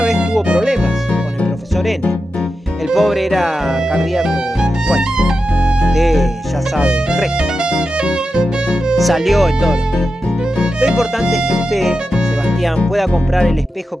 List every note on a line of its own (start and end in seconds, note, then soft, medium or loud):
0.00 0.57 F2 medium
0.00 0.29 F5 medium
0.13 0.23 F3 medium
0.13 0.23 G#3 medium
0.13 0.24 C#4 medium
0.13 0.24 F4 medium
0.13 0.24 A#4 medium
0.45 0.55 F3 medium
0.45 0.55 G#3 medium
0.45 0.56 C#4 medium
0.45 0.56 F4 medium
0.45 0.56 A#4 medium
0.45 0.62 D#5 medium
0.65 0.76 C#5 medium
0.76 1.52 A#1 medium
0.76 0.96 F3 medium
0.76 0.96 G#3 medium
0.76 0.97 C#4 medium
0.76 0.97 F4 medium
0.76 0.97 A#4 medium
0.76 1.24 C#5 medium
1.08 1.19 F3 medium
1.08 1.19 G#3 medium
1.08 1.19 C#4 medium
1.08 1.19 F4 medium
1.08 1.19 A#4 loud
1.38 1.50 F3 medium
1.38 1.49 G#3 medium
1.38 1.50 C#4 medium
1.38 1.50 F4 medium
1.38 1.50 A#4 medium
1.71 2.47 F2 medium
1.71 1.91 F3 medium
1.71 1.91 G#3 medium
1.71 1.91 C#4 medium
1.71 1.91 F4 medium
1.71 1.91 A#4 medium
2.02 2.13 F3 medium
2.02 2.13 G#3 medium
2.02 2.13 C#4 medium
2.02 2.14 F4 medium
2.02 2.14 A#4 medium
2.33 2.44 F3 medium
2.33 2.45 G#3 medium
2.33 2.45 C#4 medium
2.33 2.45 F4 medium
2.33 2.45 A#4 medium
2.66 3.42 D#2 medium
2.66 2.86 D#3 medium
2.66 2.86 F#3 medium
2.66 2.86 C#4 medium
2.66 2.86 D#4 medium
2.66 2.86 A#4 medium
2.86 3.15 C5 medium
2.97 3.08 D#3 medium
2.97 3.08 F#3 medium
2.97 3.08 C#4 medium
2.97 3.08 D#4 medium
2.97 3.08 A#4 medium
3.30 3.40 D#3 medium
3.30 3.40 F#3 medium
3.30 3.40 C#4 medium
3.30 3.40 D#4 medium
3.30 3.40 A#4 medium
3.30 3.60 C#5 medium
3.60 4.36 E2 medium
3.60 3.81 E3 medium
3.60 3.81 A#3 medium
3.60 3.81 C#4 medium
3.60 3.81 G4 medium
3.60 4.08 E5 medium
3.93 4.03 E3 medium
3.93 4.03 A#3 medium
3.93 4.03 C#4 medium
3.93 4.04 G4 medium
4.12 4.27 E5 medium
4.23 4.34 E3 medium
4.23 4.35 A#3 medium
4.23 4.35 C#4 medium
4.23 4.35 G4 medium
4.23 4.56 G5 medium
4.55 4.81 A#1 medium
4.55 4.75 F3 medium
4.55 4.75 G#3 medium
4.55 4.75 C#4 medium
4.55 4.76 F4 medium
4.55 4.76 A#4 medium
4.55 4.66 G#5 medium
4.76 5.08 A#5 medium
4.86 5.13 G#1 medium
4.86 4.97 F3 medium
4.86 4.97 G#3 medium
4.86 4.98 C#4 medium
4.86 4.97 F4 medium
4.86 4.98 A#4 medium
5.07 5.31 C6 medium
5.17 5.45 F#1 medium
5.17 5.29 F3 medium
5.17 5.29 G#3 medium
5.17 5.29 C#4 medium
5.17 5.29 F4 medium
5.17 5.29 A#4 medium
5.30 5.40 G5 medium
5.38 6.32 G#5 medium
5.48 6.25 F1 medium
5.48 5.69 F3 medium
5.48 5.70 C4 medium
5.48 5.70 D#4 medium
5.48 5.70 A4 medium
5.81 5.92 F3 medium
5.81 5.92 C4 medium
5.81 5.92 D#4 medium
5.81 5.92 A4 medium
6.13 6.24 F3 medium
6.13 6.24 C4 medium
6.13 6.24 D#4 medium
6.13 6.24 A4 medium
6.44 6.70 C2 medium
6.44 6.64 F3 medium
6.44 6.64 C4 medium
6.44 6.65 D#4 medium
6.44 6.64 A4 medium
6.65 6.71 C#5 medium
6.75 7.03 C2 medium
6.75 6.86 F3 medium
6.75 6.86 C4 medium
6.75 6.86 D#4 medium
6.75 6.87 A4 medium
6.75 7.06 D#5 medium
7.07 7.35 C#2 medium
7.07 7.18 F3 medium
7.07 7.18 C4 medium
7.07 7.18 D#4 medium
7.07 7.18 A4 medium
7.07 7.26 F5 medium
7.27 7.41 F5 medium
7.39 8.15 D#2 medium
7.39 7.59 D#3 medium
7.39 7.59 F#3 medium
7.39 7.59 C#4 medium
7.39 7.59 D#4 medium
7.39 7.59 A#4 medium
7.39 7.51 D#5 medium
7.49 7.58 F#5 medium
7.59 7.87 F5 medium
7.71 7.82 D#3 medium
7.71 7.82 F#3 medium
7.71 7.82 C#4 medium
7.71 7.82 D#4 medium
7.71 7.82 A#4 medium
7.88 8.01 D#5 medium
8.00 8.13 D#3 medium
8.00 8.13 F#3 medium
8.00 8.13 C#4 medium
8.00 8.13 D#4 medium
8.00 8.13 A#4 medium
8.00 8.33 C#5 medium
8.34 9.10 A#1 medium
8.34 8.54 F3 medium
8.34 8.54 G#3 medium
8.34 8.54 C#4 medium
8.34 8.54 F4 medium
8.34 8.54 A#4 medium
8.34 8.42 C5 medium
8.52 8.81 C#5 medium
8.66 8.76 F3 medium
8.66 8.77 G#3 medium
8.66 8.77 C#4 medium
8.66 8.77 F4 medium
8.66 8.77 A#4 medium
8.83 9.16 C5 medium
8.97 9.08 F3 medium
8.97 9.08 G#3 medium
8.97 9.08 C#4 medium
8.97 9.08 F4 medium
8.97 9.08 A#4 medium
9.15 9.29 A#4 medium
9.28 10.04 F1 medium
9.28 9.48 F3 medium
9.28 9.49 C4 medium
9.28 9.49 D#4 medium
9.28 10.10 A4 medium
9.28 9.49 A4 medium
9.59 9.70 F3 medium
9.59 9.70 C4 medium
9.59 9.70 D#4 medium
9.59 9.71 A4 medium
9.92 10.03 F3 medium
9.92 10.03 C4 medium
9.92 10.03 D#4 medium
9.92 10.03 A4 medium
10.22 10.98 A#1 medium
10.22 10.43 F3 medium
10.22 10.43 G#3 medium
10.22 10.43 C#4 medium
10.22 10.43 F4 medium
10.22 10.43 A#4 medium
10.38 10.45 B4 medium
10.44 10.55 C5 medium
10.55 10.66 F3 medium
10.55 10.66 G#3 medium
10.55 10.66 C#4 medium
10.55 10.66 F4 medium
10.55 10.66 A#4 medium
10.55 10.73 C#5 medium
10.75 10.89 D#5 medium
10.86 10.97 F3 medium
10.86 10.97 G#3 medium
10.86 10.97 C#4 medium
10.86 10.97 F4 medium
10.86 10.97 A#4 medium
10.86 11.18 F5 medium
11.18 11.94 F1 medium
11.18 11.38 F3 medium
11.18 11.38 G#3 medium
11.18 11.38 C#4 medium
11.18 11.38 F4 medium
11.18 11.38 A#4 medium
11.18 11.65 F5 loud
11.49 11.60 F3 medium
11.49 11.60 G#3 medium
11.49 11.60 C#4 medium
11.49 11.60 F4 medium
11.49 11.60 A#4 medium
11.80 11.91 F3 medium
11.80 11.91 G#3 medium
11.80 11.92 C#4 medium
11.80 11.92 F4 medium
11.80 11.92 A#4 medium
11.80 11.98 D#5 medium
12.00 12.06 C#5 medium
12.11 12.88 A#1 medium
12.11 12.31 F3 medium
12.11 12.31 G#3 medium
12.11 12.31 C#4 medium
12.11 12.32 F4 medium
12.11 12.32 A#4 medium
12.11 12.59 C#5 medium
12.43 12.54 F3 medium
12.43 12.54 G#3 medium
12.43 12.54 C#4 loud
12.43 12.54 F4 medium
12.43 12.55 A#4 loud
12.75 12.86 F3 medium
12.75 12.86 G#3 medium
12.75 12.86 C#4 medium
12.75 12.86 F4 medium
12.75 12.86 A#4 medium
13.07 13.65 F1 medium
13.07 13.26 F3 medium
13.07 13.27 G#3 medium
13.07 13.27 C#4 medium
13.07 13.27 F4 medium
13.07 13.27 A#4 medium
13.39 13.49 F3 medium
13.39 13.50 G#3 medium
13.39 13.50 C#4 medium
13.39 13.50 F4 medium
13.39 13.50 A#4 medium